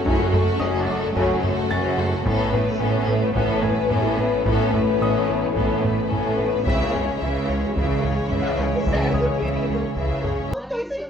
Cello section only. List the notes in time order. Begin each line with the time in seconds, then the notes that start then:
0.06 F#2
0.61 F#2
1.16 F#2
1.71 F#2
2.26 A2
2.81 A2
3.36 A2
3.91 A2
4.46 A2
5.01 A2
5.57 A2
6.11 A2
6.66 C#3
7.21 C#3
7.77 C#3
8.32 C#3
8.87 C#3
9.42 C#3
9.97 C#3